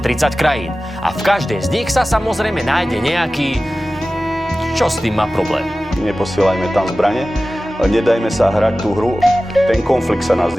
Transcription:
Already playing: C#2 F#3 A#3 F#4 C#5 A#5
0.22 F#3
0.68 F#3 F#5
1.15 F#3 D#5, snare
1.40 high tom
1.63 C#4 C#5, mid tom
1.88 floor tom
2.11 E1 E3 B3 F#4 F#5 G#5, kick, crash
2.59 E3, closed hi-hat
3.06 E3, cross-stick, closed hi-hat
3.53 F#1 E3 D#4, kick, closed hi-hat
4.01 E3 E4, closed hi-hat
4.49 E1 E3, closed hi-hat
4.97 E3 D#4, cross-stick, closed hi-hat
5.45 E3, cross-stick, closed hi-hat
5.91 F#1 F#3 C#4 A#5, kick, closed hi-hat
6.40 F#3 E4, closed hi-hat
6.63 closed hi-hat
6.87 F#3 D#4, cross-stick, closed hi-hat
7.35 G#1 F#3, kick, closed hi-hat
7.82 F#3 C#4, kick, closed hi-hat
8.30 F#1 F#3 A#3, closed hi-hat
8.78 F#3, cross-stick, closed hi-hat
9.26 F#3, cross-stick, closed hi-hat
9.73 E1 E3 B3 G#5, kick, closed hi-hat
10.21 E3, closed hi-hat

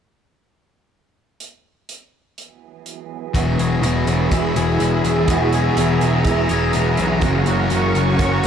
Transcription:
1.40 closed hi-hat
1.89 closed hi-hat
2.38 closed hi-hat
2.86 closed hi-hat
3.34 E1 E2 B2 E3 F#3 B3 E4 G#4 E5 F#5 B5, kick, closed hi-hat
3.58 E1 B3 E4 G#4, closed hi-hat
3.82 E1 E2 B2 E3 F#3 B3 E4 G#4, closed hi-hat
4.07 E1 F#3 B3 E4 G#4, closed hi-hat
4.31 E1 E2 B2 E3 F#3 B3 E4 G#4, kick, closed hi-hat
4.55 E1 B2 E3 B3 E4 G#4, closed hi-hat
4.80 E1 E2 B2 E3 F#3 B3 E4 G#4, closed hi-hat
5.05 E1 F#3 B3 E4 G#4, closed hi-hat
5.28 E1 E2 B2 E3 F#3 B3 E4 G#4 A#5, kick, closed hi-hat
5.53 B3 E4 G#4, closed hi-hat
5.76 E1 E2 B2 E3 F#3 B3 E4 G#4, closed hi-hat
6.01 E1 F#3 B3 E4 G#4, closed hi-hat
6.25 E1 E2 B2 E3 F#3 B3 E4, kick, closed hi-hat
6.29 G#4
6.49 E1 B2 E3 B3 E4 G#4, closed hi-hat
6.73 E1 E2 B2 E3 F#3 B3 E4, closed hi-hat
6.77 G#4
6.97 B1 F#3 B3 E4 G#4, closed hi-hat
7.21 F#1 F#2 C#3 F#3 A#3 A#4 C#5 C#6, kick, closed hi-hat
7.25 F#3 C#4 F#4
7.46 F#1 C#4 F#4, closed hi-hat
7.50 F#3 A#3
7.70 F#1 F#2 C#3 F#3 A#3 C#4, closed hi-hat
7.75 F#4
7.95 F#1 F#3 A#3 C#4 F#4, closed hi-hat
8.19 F#1 F#2 C#3 F#3 A#3 C#4 F#4, kick, closed hi-hat
8.43 F#1

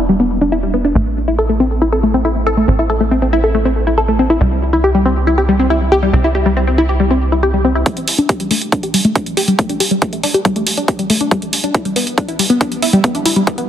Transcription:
Already playing: E1
0.09 G3
0.20 B3
0.41 D4
0.52 E4
0.63 G3
0.74 B3
0.85 D4
0.95 A1 A3
1.28 E4
1.39 A4
1.49 A3
1.60 C4
1.82 E4
1.93 A4
2.03 A3
2.14 C4
2.25 E4
2.47 A4
2.57 A3
2.68 A1 C4
2.79 E4
2.90 A4
3.01 A3
3.11 C4
3.22 C4
3.33 E4
3.44 A4
3.55 A3
3.65 C4
3.87 E4
3.98 A4
4.08 A3
4.19 C4
4.30 E4
4.41 C2 G3
4.73 E4
4.84 G4
4.95 G3
5.06 C4
5.27 E4
5.38 G4
5.49 G3
5.60 C4
5.70 E4
5.92 G4
6.03 G3
6.13 C2 C4
6.24 E4
6.35 G4
6.46 G3
6.57 C4
6.67 C4
6.78 E4
6.89 G4
7.00 G3
7.11 C4
7.32 E4
7.43 G4
7.54 G3
7.65 C4
7.75 E4
7.86 G3, kick, closed hi-hat
7.97 closed hi-hat
8.08 open hi-hat
8.18 D4, closed hi-hat
8.29 G4, kick, closed hi-hat
8.40 G3, closed hi-hat
8.51 A3, open hi-hat
8.62 closed hi-hat
8.72 D4, kick, closed hi-hat
8.83 G4, closed hi-hat
8.94 G3, open hi-hat
9.05 A3, closed hi-hat
9.16 D4, kick, closed hi-hat
9.26 closed hi-hat
9.37 G4, open hi-hat
9.48 G3, closed hi-hat
9.59 A3, kick, closed hi-hat
9.69 D4, closed hi-hat
9.80 G4, open hi-hat
9.91 G3, closed hi-hat
10.02 A3, kick, closed hi-hat
10.13 A3, closed hi-hat
10.23 D4, open hi-hat
10.34 G4, closed hi-hat
10.45 G3, kick, closed hi-hat
10.56 A3, closed hi-hat
10.67 open hi-hat
10.77 D4, closed hi-hat
10.88 G4, kick, closed hi-hat
10.99 G3, closed hi-hat
11.10 A3, open hi-hat
11.21 D4, closed hi-hat
11.31 G3, kick, closed hi-hat
11.42 closed hi-hat
11.53 open hi-hat
11.64 D4, closed hi-hat
11.74 E4, kick, closed hi-hat
11.85 G3, closed hi-hat
11.96 B3, open hi-hat
12.07 closed hi-hat
12.18 D4, kick, closed hi-hat
12.28 E4, closed hi-hat
12.39 G3, open hi-hat
12.50 B3, closed hi-hat
12.61 D4, kick, closed hi-hat
12.72 closed hi-hat
12.82 E4, open hi-hat
12.93 G3, closed hi-hat
13.04 B3, kick, closed hi-hat
13.15 D4, closed hi-hat
13.26 E4, open hi-hat
13.36 G3, closed hi-hat
13.47 B3, kick, closed hi-hat
13.58 B3, closed hi-hat

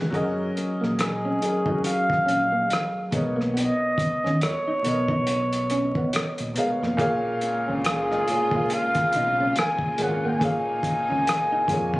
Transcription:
Already playing: G#3 G#4 A#4 B4 F#5
0.00 C#2
0.10 F#1 F#3 C#4 F#4 G#4 A#4, kick, closed hi-hat
0.15 D#5
0.57 muted clean electric guitar stroke, closed hi-hat
0.81 A#1 A#3, cross-stick
0.99 G#4, cross-stick, closed hi-hat
1.25 C#4
1.40 F#3 C#4 G#4 A#4, muted clean electric guitar stroke, muted fingered electric bass stroke, closed hi-hat
1.45 D#5
1.64 G#1 F#3 C#4 D#4 G#4, kick
1.68 F#4 A#4
1.83 F5, muted clean electric guitar stroke, closed hi-hat
2.10 kick, cross-stick
2.26 A#1 C#4, closed hi-hat
2.52 A#3
2.68 muted clean electric guitar stroke, closed hi-hat
2.73 cross-stick
3.11 B1 B2 G#3 B3 A#4 C#5, kick, closed hi-hat
3.16 D#5
3.36 A#3
3.41 cross-stick
3.54 B3 D#5, closed hi-hat
3.98 muted clean electric guitar stroke, muted fingered electric bass stroke, kick, closed hi-hat
4.24 D#2 C#4, cross-stick
4.41 C#5, cross-stick, closed hi-hat
4.68 D#4
4.82 B1 B2 B3 A#4, muted clean electric guitar stroke, closed hi-hat
4.87 C#5 D#5
5.08 D#4, kick
5.27 muted clean electric guitar stroke, closed hi-hat
5.53 closed hi-hat
5.70 C#4, closed hi-hat
5.95 B3, kick
6.13 muted fingered electric bass stroke, muted clean electric guitar stroke, cross-stick, closed hi-hat
6.38 A#1, closed hi-hat
6.54 B2 G#3 B3 A#4 C#5, closed hi-hat
6.59 F5
6.82 F1 A#3, cross-stick
6.97 A#1 A#2 C#3 G#3 A#3 F4 G#4 C#5, kick, closed hi-hat
7.02 F5
7.41 muted clean electric guitar stroke, closed hi-hat
7.68 C#2 C#4
7.84 G#4, cross-stick, closed hi-hat
8.11 D#4, cross-stick
8.26 A#2 A#3 G#4 C#5, muted clean electric guitar stroke, muted fingered electric bass stroke, closed hi-hat
8.31 G#5
8.51 A#1 A#2 A#3 G#4 C#5, kick
8.55 F4 F5
8.70 F5, muted clean electric guitar stroke, closed hi-hat
8.95 kick, cross-stick, closed hi-hat
9.13 B1 D#4, closed hi-hat
9.40 C#4
9.56 G#5, muted clean electric guitar stroke, cross-stick, closed hi-hat
9.79 kick
9.97 G#1 A#2 G#3 A#3 G#4 C#5, closed hi-hat
10.02 F#5 G#5
10.25 A#3 G#5
10.40 A#2 A#3 D#4 G#4 C#5, kick, closed hi-hat
10.45 F5
10.83 muted fingered electric bass stroke, muted clean electric guitar stroke, kick, closed hi-hat
11.09 C#2 C#4
11.27 cross-stick, closed hi-hat
11.52 D#4
11.68 F2 A#2 A#3 G#4 C#5, muted clean electric guitar stroke, kick, closed hi-hat
11.72 G#5
11.94 kick

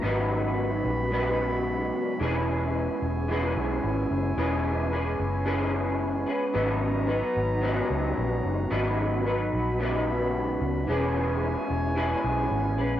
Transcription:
Already playing: B3 F#4 C#5
0.01 G#1 G#2 C#3 F#3 B3 D#4 B4 B5
0.85 A#1
1.10 G#2 C#3 F#3 B3 D#4 B4
2.20 E1 E3 G#3 C#4 E4 G#4 B4 G#5
3.02 E1
3.28 E3 G#3 C#4 G#4 B4
3.57 B1
3.84 G#1
4.11 F#1
4.37 E1 E3 G#3 C#4 G#4 B4
4.91 G#3 C#4 G#4 B4
5.19 F#1
5.45 E3 G#3 C#4 G#4 B4
6.26 C#4 G#4 B4
6.53 G#1 G#2 C#3 F#3 B3 D#4 F#4 B4 A#5
7.07 F#3 B3 D#4 B4
7.36 G#1
7.61 G#2 C#3 F#3 B3 D#4 B4
7.90 C#2
8.18 A#1
8.44 F#1
8.70 G#1 G#2 C#3 F#3 B3 D#4 B4 B5
9.25 F#3 B3 D#4 B4
9.53 A#1
9.79 G#2 C#3 F#3 B3 D#4 B4
10.61 C#2
10.87 E1 E3 G#3 B3 C#4 E4 G#4 B4 C#5 G#5
11.70 E1
11.95 E3 G#3 C#4 G#4 B4
12.24 B1
12.51 G#1
12.78 A#1 C#4 G#4 B4

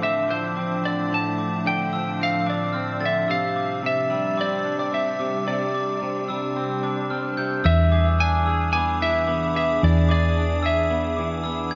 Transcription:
Already playing: A2 D3 F3 A3 D4
0.02 C4 E5 D6
0.29 D4 C5
0.56 C4 D6
0.84 D3 D5 D6
1.11 A2 A5
1.38 D6
1.65 D3 G5
1.93 F3 E6
2.19 C4 F5
2.46 D4 D5 D6
2.73 C4 F6
3.01 D3 A6
3.06 E5
3.28 C3 G3 D4 F5 E6
3.56 D6
3.83 C3 E5
4.10 G3 E6
4.37 C4 D5 D6
4.65 D4
4.79 D5
4.92 C4 E5 D6
5.20 C3 D6
5.47 C3 D5
5.74 D6
6.02 C3
6.28 G3 E6
6.56 C4
6.83 D4 D6
7.10 C4 F6
7.37 C3 G6
7.64 E2 E3 D4 G#4 E5 E6
7.92 G#4 D6
8.20 D4 G#5
8.46 G#4 E6
8.73 B3 G#5 D6
9.01 E3 E5
9.27 B3 D6
9.54 G#4 E5 D6
9.83 E2 E3 D5
10.09 G#4 D5 D6
10.37 D4
10.63 G#4 E5 E6
10.91 B3
11.17 E3 D6
11.44 B3 E6
11.71 G#4 G#6

